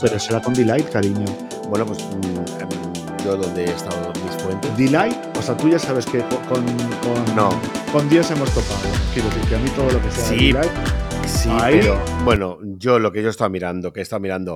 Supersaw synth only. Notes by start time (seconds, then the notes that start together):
Already playing: F#5
0.31 G5
0.79 B3 B4
1.51 A3 A4
2.23 B3 B4
2.95 D4 D5
3.67 E4 E5
4.15 B3 B4
4.63 E4 E5
5.35 D4 D5
6.07 E4 E5
6.79 B3 B4
7.51 A3 A4
7.99 A3 A4
8.47 B3 B4
9.19 A3 A4
9.91 B3 B4
10.63 D4 D5
11.35 E4 E5
11.83 B3 B4
12.31 E4 E5